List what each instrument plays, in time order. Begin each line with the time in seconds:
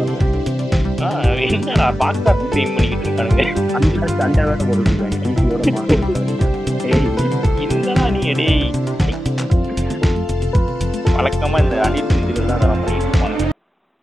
Already playing: fingered electric bass C3, string machine G3 D4 E4 C5, grand piano G4
0.07 synth arpeggio sound D3, closed hi-hat
0.19 fingered electric bass C2, synth arpeggio sound C3, grand piano G4, kick, closed hi-hat
0.33 synth arpeggio sound D3, closed hi-hat
0.46 fingered electric bass C3, synth arpeggio sound E3, closed hi-hat
0.59 synth arpeggio sound G3, closed hi-hat
0.72 fingered electric bass C2, synth arpeggio sound C4, kick, snare, closed hi-hat
0.85 synth arpeggio sound G3, closed hi-hat
0.98 fingered electric bass C3, synth arpeggio sound E3, closed hi-hat
1.11 synth arpeggio sound D3, closed hi-hat
1.23 fingered electric bass G1, synth arpeggio sound A2, grand piano G4, string machine A4 B4, kick, closed hi-hat, cabasa
1.37 synth arpeggio sound B2, closed hi-hat
1.50 fingered electric bass G2, synth arpeggio sound D3, closed hi-hat, cabasa
1.63 synth arpeggio sound G3, closed hi-hat, cabasa
1.75 fingered electric bass G1, synth arpeggio sound A3, kick, snare, closed hi-hat, cabasa
1.88 synth arpeggio sound G3, closed hi-hat
2.01 fingered electric bass G2, synth arpeggio sound D3, closed hi-hat, cabasa
2.14 synth arpeggio sound B2, closed hi-hat, cabasa
2.26 fingered electric bass G1, synth arpeggio sound A2, grand piano B4, kick, closed hi-hat, cabasa
2.40 synth arpeggio sound B2, closed hi-hat
2.52 fingered electric bass G2, synth arpeggio sound D3, grand piano A4, closed hi-hat, cabasa
2.66 synth arpeggio sound G3, closed hi-hat, cabasa
2.79 fingered electric bass G1, synth arpeggio sound A3, kick, snare, closed hi-hat, cabasa
2.92 synth arpeggio sound G3, closed hi-hat
3.04 fingered electric bass G2, synth arpeggio sound D3, grand piano G4, closed hi-hat, cabasa
3.18 synth arpeggio sound B2, closed hi-hat, cabasa
3.29 fingered electric bass G1, synth arpeggio sound A2, grand piano F4, kick, closed hi-hat, cabasa
3.44 synth arpeggio sound B2, snare, closed hi-hat
3.55 fingered electric bass G2, synth arpeggio sound D3, grand piano G4, closed hi-hat, cabasa
3.69 synth arpeggio sound G3, closed hi-hat, cabasa
3.82 fingered electric bass G1, synth arpeggio sound A3, kick, snare, closed hi-hat, cabasa
3.95 synth arpeggio sound G3, closed hi-hat
4.07 fingered electric bass G2, synth arpeggio sound D3, grand piano F4, closed hi-hat, cabasa
4.21 synth arpeggio sound B2, closed hi-hat, cabasa
4.34 fingered electric bass G1, synth arpeggio sound A2, kick, closed hi-hat, cabasa
4.47 synth arpeggio sound B2, closed hi-hat
4.60 fingered electric bass G2, synth arpeggio sound D3, closed hi-hat, cabasa
4.73 synth arpeggio sound G3, closed hi-hat, cabasa
4.86 fingered electric bass G1, synth arpeggio sound A3, kick, snare, closed hi-hat, cabasa
4.99 synth arpeggio sound G3, closed hi-hat
5.12 fingered electric bass G2, synth arpeggio sound D3, closed hi-hat, cabasa
5.25 synth arpeggio sound B2, closed hi-hat, cabasa
5.36 fingered electric bass C2, synth arpeggio sound C3, grand piano E4, string machine E4 C5, kick, closed hi-hat, cabasa
5.51 synth arpeggio sound D3, closed hi-hat
5.63 fingered electric bass C3, synth arpeggio sound E3, closed hi-hat, cabasa
5.76 synth arpeggio sound G3, closed hi-hat, cabasa
5.89 fingered electric bass C2, synth arpeggio sound C4, kick, snare, closed hi-hat, cabasa
6.02 synth arpeggio sound G3, closed hi-hat
6.15 fingered electric bass C3, synth arpeggio sound E3, closed hi-hat, cabasa
6.28 synth arpeggio sound D3, closed hi-hat, cabasa
6.39 fingered electric bass C2, synth arpeggio sound C3, grand piano G4, kick, closed hi-hat, cabasa
6.54 synth arpeggio sound D3, closed hi-hat
6.67 fingered electric bass C3, synth arpeggio sound E3, closed hi-hat, cabasa
6.80 synth arpeggio sound G3, closed hi-hat, cabasa
6.91 fingered electric bass C2, synth arpeggio sound C4, grand piano A4, kick, snare, closed hi-hat, cabasa
7.06 synth arpeggio sound G3, closed hi-hat
7.17 fingered electric bass C3, synth arpeggio sound E3, grand piano B4, closed hi-hat, cabasa
7.31 synth arpeggio sound D3, closed hi-hat, cabasa
7.43 fingered electric bass C2, synth arpeggio sound C3, grand piano A4, kick, closed hi-hat, cabasa
7.57 synth arpeggio sound D3, snare, closed hi-hat
7.69 fingered electric bass C3, synth arpeggio sound E3, grand piano G4, closed hi-hat, cabasa
7.83 synth arpeggio sound G3, closed hi-hat, cabasa
7.95 fingered electric bass C2, synth arpeggio sound C4, grand piano G4, kick, snare, closed hi-hat, cabasa
8.09 synth arpeggio sound G3, closed hi-hat
8.22 fingered electric bass C3, synth arpeggio sound E3, closed hi-hat, cabasa
8.35 synth arpeggio sound D3, closed hi-hat, cabasa
8.47 fingered electric bass C2, synth arpeggio sound C3, grand piano D4, kick, closed hi-hat, cabasa
8.61 synth arpeggio sound D3, closed hi-hat
8.74 fingered electric bass C3, synth arpeggio sound D3, closed hi-hat, cabasa
8.87 synth arpeggio sound C3, closed hi-hat, cabasa
9.00 fingered electric bass C2, synth arpeggio sound D3, kick, snare, closed hi-hat, cabasa
9.13 synth arpeggio sound E3, clap, closed hi-hat
9.26 fingered electric bass C3, synth arpeggio sound D3, closed hi-hat, cabasa
9.38 synth arpeggio sound E3, clap, closed hi-hat, cabasa
9.50 fingered electric bass F2, synth arpeggio sound A2, string machine C4 A4 F5 A5, grand piano C4 F4, kick, closed hi-hat, riser, cabasa
9.64 synth arpeggio sound C3, closed hi-hat
9.77 fingered electric bass F1, synth arpeggio sound F3, closed hi-hat, cabasa
9.90 synth arpeggio sound A3, closed hi-hat, high conga, cabasa
10.02 fingered electric bass F2, synth arpeggio sound C4, grand piano F4 A4, kick, snare, closed hi-hat, cabasa
10.16 synth arpeggio sound A3, closed hi-hat
10.29 fingered electric bass F1, synth arpeggio sound F3, closed hi-hat, high conga, cabasa
10.42 synth arpeggio sound C3, closed hi-hat, cabasa
10.53 fingered electric bass F2, synth arpeggio sound A2, grand piano F4 B4, kick, closed hi-hat, cabasa
10.68 synth arpeggio sound C3, closed hi-hat, high conga
10.81 fingered electric bass F1, synth arpeggio sound F3, closed hi-hat, cabasa
10.94 synth arpeggio sound A3, closed hi-hat, cabasa
11.05 fingered electric bass F2, synth arpeggio sound C4, grand piano F4 A4, kick, snare, closed hi-hat, cabasa
11.20 synth arpeggio sound A3, closed hi-hat
11.33 fingered electric bass F1, synth arpeggio sound F3, closed hi-hat, cabasa
11.45 synth arpeggio sound C3, closed hi-hat, cabasa
11.57 fingered electric bass F2, synth arpeggio sound A2, grand piano C4 G4, kick, closed hi-hat, cabasa
11.71 synth arpeggio sound C3, snare, closed hi-hat
11.82 fingered electric bass F1, synth arpeggio sound F3, grand piano D4 F4, closed hi-hat, cabasa
11.97 synth arpeggio sound A3, closed hi-hat, high conga, cabasa
12.10 fingered electric bass F2, synth arpeggio sound C4, kick, snare, closed hi-hat, cabasa
12.23 synth arpeggio sound A3, closed hi-hat
12.36 fingered electric bass F1, synth arpeggio sound F3, closed hi-hat, high conga, cabasa
12.49 synth arpeggio sound C3, closed hi-hat, cabasa
12.60 fingered electric bass F2, synth arpeggio sound A2, grand piano C4 F4, kick, closed hi-hat, cabasa
12.75 synth arpeggio sound C3, closed hi-hat
12.87 fingered electric bass F1, synth arpeggio sound F3, grand piano F4 A4, closed hi-hat, high conga, cabasa
13.01 synth arpeggio sound A3, closed hi-hat, cabasa
13.14 fingered electric bass F2, synth arpeggio sound C4, kick, snare, closed hi-hat, cabasa
13.26 synth arpeggio sound A3, closed hi-hat
13.39 fingered electric bass F1, synth arpeggio sound F3, closed hi-hat, cabasa